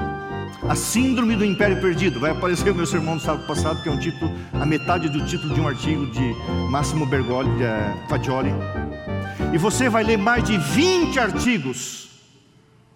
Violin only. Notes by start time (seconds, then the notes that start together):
Already playing: G5
0.30 A#5
0.48 C6
0.64 C6
0.80 C6
0.97 D6
1.13 D#6
1.29 F6
1.44 F6
1.61 G6
2.27 C6
2.43 D6
2.76 D6
2.92 E6
3.09 F6
3.24 G6
3.41 G6
3.57 A6
4.55 F6
5.19 G6
5.36 F6
5.52 D6
6.16 A#5
6.32 C6
6.97 A#5
7.14 D6
7.31 C6
7.45 A#5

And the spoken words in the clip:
A Síndrome do Império Perdido. Vai aparecer o meu sermão do sábado passado, que é um título, a metade do título de um artigo de Máximo Bergoli, de, uh, Fagioli. E você vai ler mais de 20 artigos